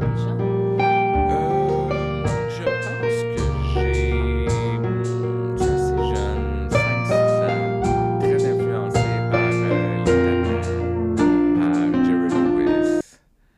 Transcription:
Already playing: nylon-string guitar A#3 D4 A#4
0.01 upright bass A#1, nylon-string guitar A#2
0.39 nylon-string guitar G3
0.78 nylon-string guitar A#3, steel-string acoustic guitar G5
1.13 upright bass D2, nylon-string guitar D4
1.50 nylon-string guitar G4
1.68 nylon-string guitar A#4
1.88 nylon-string guitar A#3, steel-string acoustic guitar D5
2.24 upright bass A#1, nylon-string guitar A#2, steel-string acoustic guitar A#4, shaker
2.67 steel-string acoustic guitar C5
2.82 shaker
3.00 nylon-string guitar A#3, steel-string acoustic guitar A#4
3.37 upright bass C#2, steel-string acoustic guitar G4, shaker
3.75 nylon-string guitar F#4, steel-string acoustic guitar A#4
3.94 shaker
4.11 nylon-string guitar A#3
4.46 upright bass A#1, nylon-string guitar A#2, shaker
4.84 nylon-string guitar F#3
5.05 shaker
5.23 nylon-string guitar A#3
5.60 upright bass C#2, nylon-string guitar F#4, shaker
5.97 nylon-string guitar A#4
6.15 shaker
6.36 nylon-string guitar A#3
6.71 upright bass A#1, nylon-string guitar A#2, steel-string acoustic guitar D5, shaker
7.09 nylon-string guitar G3, steel-string acoustic guitar D#5
7.28 shaker
7.47 nylon-string guitar A#3, steel-string acoustic guitar F5
7.83 upright bass A#1, nylon-string guitar F4, steel-string acoustic guitar G5, shaker
8.22 nylon-string guitar G4
8.39 shaker
8.59 nylon-string guitar A#3
8.94 upright bass A#1, nylon-string guitar A#2, steel-string acoustic guitar F5, shaker
9.32 nylon-string guitar F3, steel-string acoustic guitar D5
9.51 shaker
9.70 nylon-string guitar D4, steel-string acoustic guitar C5
10.06 upright bass F2, steel-string acoustic guitar C4 A#4, nylon-string guitar F4, shaker
10.43 steel-string acoustic guitar A#3, nylon-string guitar F4, shaker
10.63 shaker
10.80 nylon-string guitar D4
10.97 steel-string acoustic guitar A3
11.17 nylon-string guitar A#2 F3 D4 F4 A#4, steel-string acoustic guitar D4, shaker
11.55 nylon-string guitar F3
11.74 shaker
11.94 steel-string acoustic guitar C4
12.29 steel-string acoustic guitar D4, nylon-string guitar F4, shaker
12.35 steel-string acoustic guitar C4
12.45 steel-string acoustic guitar D4
12.67 steel-string acoustic guitar D#4, nylon-string guitar A#4
12.85 shaker

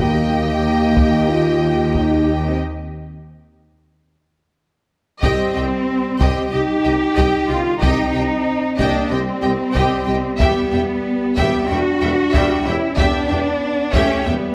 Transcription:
0.00 tuba D#2, double bass section D#2, cello section D#3, french horn section A#3, viola section G4, violin section D#5 G5
0.97 taiko
1.29 french horn section F4
1.94 french horn section D#4, taiko
2.45 french horn section C4
5.22 tuba C2, double bass section C2, french horn section G3, cello section C4, viola section G4, violin section D#5 G5, taiko
5.53 tuba C2, double bass section C2, viola section G4, violin section D#5 G5
6.20 tuba C2, double bass section C2, viola section G4, violin section D#5 G5, taiko
6.52 tuba C2, double bass section C2, french horn section D#4, cello section G4, viola section G4, violin section D#5 G5
6.84 tuba C2, double bass section C2, viola section G4, violin section D#5 G5
7.16 double bass section C2, tuba C2, viola section G4, violin section D#5 G5, taiko
7.49 double bass section C2, tuba C2, french horn section D3, cello section F4, viola section G4, violin section D#5 G5
7.81 double bass section C2, tuba C2, french horn section C4, cello section D#4, viola section G4, violin section D#5 G5, taiko
8.14 double bass section C2, tuba C2, viola section G4, violin section D#5 G5
8.78 double bass section C2, tuba C2, french horn section A#3, cello section D4, viola section G4, violin section D#5 G5, taiko
9.10 tuba C2, double bass section C2, french horn section G3, cello section C4, viola section G4, violin section D#5 G5
9.42 double bass section C2, tuba C2, viola section G4, violin section D#5 G5
9.74 double bass section C2, tuba C2, viola section G4, violin section D#5 G5, taiko
10.06 double bass section C2, tuba C2, viola section G4, violin section D#5 G5
10.39 tuba E1, double bass section E2, french horn section G3, cello section B3, viola section G4, violin section E5 G5, taiko
10.72 tuba E1, double bass section E2, viola section G4, violin section E5 G5
11.36 tuba E1, double bass section E2, viola section G4, violin section E5 G5, taiko
11.69 tuba E1, double bass section E2, viola section G3, french horn section D4, cello section F#4, violin section E5 G5
12.01 tuba E1, double bass section E2, viola section G3, violin section E5 G5
12.32 tuba E1, double bass section E2, viola section G3, violin section E5 G5, taiko
12.65 tuba E1, double bass section E2, french horn section C#4, cello section E4, viola section G4, violin section E5 G5
12.97 tuba E1, double bass section E2, french horn section B3, cello section D4, viola section G4, violin section E5 G5, taiko
13.28 tuba E1, double bass section E2, viola section G4, violin section E5 G5
13.93 tuba E1, double bass section E2, french horn section A3, cello section C#4, viola section G4, violin section E5 G5, taiko
14.24 tuba E1, double bass section E2, french horn section G3, cello section B3, viola section G4, violin section E5 G5

